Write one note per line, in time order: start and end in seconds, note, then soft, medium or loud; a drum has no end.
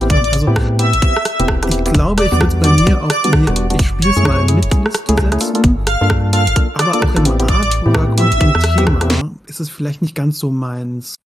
0.00 0.42 A1 medium
0.00 0.08 B3 medium
0.00 0.08 C4 medium
0.00 0.08 E4 medium
0.00 0.08 G4 medium
0.00 closed hi-hat soft
0.10 0.19 D5 medium
0.10 kick loud
0.10 closed hi-hat medium
0.24 0.30 D5 medium
0.24 closed hi-hat soft
0.33 open hi-hat loud
0.47 0.95 A2 loud
0.47 0.55 B3 medium
0.47 0.55 C4 medium
0.47 0.55 E4 medium
0.47 0.55 G4 medium
0.56 0.77 B3 medium
0.56 0.77 C4 medium
0.56 0.77 E4 medium
0.56 kick loud
0.56 cross-stick loud
0.79 0.90 B3 medium
0.79 0.90 C4 medium
0.79 0.90 E4 medium
0.79 0.90 G4 loud
0.79 1.45 E5 loud
0.79 open hi-hat medium
0.93 1.00 A1 medium
0.93 closed hi-hat medium
1.02 1.13 B3 medium
1.02 1.13 C4 medium
1.02 1.13 E4 medium
1.02 1.13 G4 medium
1.02 kick loud
1.02 closed hi-hat medium
1.16 cross-stick medium
1.25 cross-stick medium
1.25 open hi-hat loud
1.39 1.91 E1 medium
1.39 1.59 B3 loud
1.39 1.59 C4 medium
1.39 1.59 E4 medium
1.39 1.59 G4 loud
1.39 closed hi-hat medium
1.48 kick loud
1.48 cross-stick loud
1.63 1.70 B3 loud
1.63 1.70 C4 medium
1.63 1.70 E4 medium
1.63 1.70 G4 loud
1.63 cross-stick medium
1.63 closed hi-hat medium
1.71 1.82 B3 medium
1.71 1.82 C4 medium
1.71 1.82 E4 medium
1.71 1.82 G4 medium
1.71 open hi-hat medium
1.86 1.93 B3 medium
1.86 1.93 C4 medium
1.86 1.93 E4 medium
1.86 1.93 G4 medium
1.86 closed hi-hat soft
1.94 2.27 E1 loud
1.94 kick loud
1.94 closed hi-hat medium
2.17 2.27 D5 medium
2.17 cross-stick medium
2.17 open hi-hat loud
2.32 2.79 E2 loud
2.32 2.39 G3 medium
2.32 2.39 B3 medium
2.32 2.39 D4 medium
2.32 2.39 F#4 medium
2.32 2.38 D5 medium
2.41 2.62 G3 medium
2.41 kick loud
2.41 cross-stick loud
2.64 2.75 G3 medium
2.64 2.75 B3 medium
2.64 2.75 D4 medium
2.64 2.75 F#4 loud
2.64 2.84 D5 loud
2.64 open hi-hat medium
2.78 2.85 E1 medium
2.78 closed hi-hat medium
2.87 2.98 G3 medium
2.87 2.98 B3 medium
2.87 2.98 D4 medium
2.87 2.98 F#4 medium
2.87 kick loud
2.87 closed hi-hat medium
3.10 3.19 D5 loud
3.10 cross-stick medium
3.10 open hi-hat loud
3.24 3.44 G3 loud
3.24 3.44 B3 medium
3.24 3.44 D4 medium
3.24 3.44 F#4 loud
3.24 3.30 D5 medium
3.24 closed hi-hat medium
3.33 kick loud
3.33 cross-stick loud
3.47 3.76 E1 medium
3.47 3.55 G3 loud
3.47 3.55 B3 medium
3.47 3.55 D4 medium
3.47 3.55 F#4 loud
3.47 cross-stick medium
3.47 closed hi-hat medium
3.56 3.67 G3 medium
3.56 3.67 B3 medium
3.56 3.67 D4 medium
3.56 3.67 F#4 medium
3.56 open hi-hat medium
3.70 3.77 G3 medium
3.70 3.77 B3 medium
3.70 3.77 D4 medium
3.70 3.77 F#4 medium
3.70 closed hi-hat soft
3.79 4.11 F#1 medium
3.79 kick loud
3.79 closed hi-hat medium
4.02 4.39 C#5 loud
4.02 open hi-hat loud
4.16 4.64 F#2 loud
4.16 4.24 A3 medium
4.16 4.24 C#4 medium
4.16 4.24 E4 medium
4.16 4.24 G#4 loud
4.25 kick loud
4.25 cross-stick loud
4.48 4.59 A3 medium
4.48 4.59 C#4 medium
4.48 4.59 E4 medium
4.48 4.59 G#4 loud
4.48 open hi-hat medium
4.63 4.69 F#1 medium
4.63 closed hi-hat medium
4.71 4.82 A3 medium
4.71 4.82 C#4 medium
4.71 4.82 E4 medium
4.71 4.82 G#4 medium
4.71 kick loud
4.71 closed hi-hat medium
4.86 cross-stick medium
4.95 cross-stick medium
4.95 open hi-hat loud
5.09 5.37 C#2 medium
5.09 5.28 A3 loud
5.09 5.28 C#4 medium
5.09 5.28 E4 medium
5.09 5.28 G#4 loud
5.09 closed hi-hat medium
5.18 kick loud
5.18 cross-stick loud
5.32 5.39 A3 loud
5.32 5.39 C#4 medium
5.32 5.39 E4 medium
5.32 5.39 G#4 loud
5.32 cross-stick medium
5.32 closed hi-hat medium
5.41 5.52 A#3 medium
5.41 5.52 D4 medium
5.41 5.52 F4 medium
5.41 5.52 A4 medium
5.41 open hi-hat loud
5.55 5.62 A#3 medium
5.55 5.62 D4 medium
5.55 5.62 F4 medium
5.55 5.62 A4 medium
5.55 closed hi-hat soft
5.64 5.96 G1 loud
5.64 kick loud
5.64 closed hi-hat medium
5.87 5.96 F5 medium
5.87 cross-stick medium
5.87 open hi-hat loud
6.01 6.49 G2 loud
6.01 6.09 A#3 medium
6.01 6.09 D4 medium
6.01 6.09 F4 medium
6.01 6.09 A4 medium
6.01 6.07 F5 medium
6.10 6.31 A#3 medium
6.10 kick loud
6.10 cross-stick loud
6.33 6.44 A#3 medium
6.33 6.44 D4 medium
6.33 6.44 F4 medium
6.33 6.44 A4 loud
6.33 6.53 F5 loud
6.33 open hi-hat medium
6.47 6.54 G1 medium
6.47 closed hi-hat medium
6.56 6.67 A#3 medium
6.56 6.67 D4 medium
6.56 6.67 F4 medium
6.56 6.67 A4 medium
6.56 kick loud
6.56 closed hi-hat medium
6.79 6.88 D5 medium
6.79 cross-stick medium
6.79 open hi-hat loud
6.93 7.13 A#3 loud
6.93 7.13 D4 medium
6.93 7.13 F4 medium
6.93 7.13 A4 loud
6.93 6.99 D5 medium
6.93 closed hi-hat medium
7.02 kick loud
7.02 cross-stick loud
7.16 7.81 A1 medium
7.16 7.24 A#3 loud
7.16 7.24 D4 medium
7.16 7.24 F4 medium
7.16 7.24 A4 loud
7.16 cross-stick medium
7.16 closed hi-hat medium
7.25 7.36 B3 medium
7.25 7.36 C4 medium
7.25 7.36 E4 medium
7.25 7.36 G4 medium
7.25 open hi-hat loud
7.40 7.46 B3 medium
7.40 7.46 C4 medium
7.40 7.46 E4 medium
7.40 7.46 G4 loud
7.40 closed hi-hat soft
7.48 7.57 D5 medium
7.48 kick loud
7.48 closed hi-hat medium
7.63 7.68 D5 medium
7.63 closed hi-hat soft
7.71 open hi-hat loud
7.86 8.33 A2 loud
7.86 7.93 B3 medium
7.86 7.93 C4 medium
7.86 7.93 E4 medium
7.86 7.93 G4 medium
7.94 8.16 C4 medium
7.94 kick loud
7.94 cross-stick loud
8.18 8.29 B3 medium
8.18 8.29 C4 medium
8.18 8.29 E4 medium
8.18 8.29 G4 loud
8.18 8.83 E5 loud
8.18 open hi-hat loud
8.32 8.39 A1 medium
8.32 closed hi-hat medium
8.41 8.52 B3 medium
8.41 8.52 C4 medium
8.41 8.52 E4 medium
8.41 8.52 G4 medium
8.41 kick loud
8.41 closed hi-hat medium
8.55 9.19 E2 medium
8.55 cross-stick medium
8.64 cross-stick medium
8.64 open hi-hat loud
8.78 8.98 B3 loud
8.78 8.98 C4 medium
8.78 8.98 E4 medium
8.78 8.98 G4 loud
8.78 cross-stick soft
8.78 closed hi-hat medium
8.87 kick loud
8.87 cross-stick loud
9.01 9.09 B3 loud
9.01 9.09 C4 medium
9.01 9.09 E4 medium
9.01 9.09 G4 loud
9.01 cross-stick medium
9.01 closed hi-hat medium
9.10 9.21 B3 medium
9.10 9.21 C4 medium
9.10 9.21 E4 medium
9.10 snare medium
9.10 open hi-hat loud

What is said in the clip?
Interessant. Also ich glaube, ich würde es bei mir auf die Ich spiel's mal mit Liste setzen. Aber auch im Artwork und im Thema ist es vielleicht nicht ganz so meins.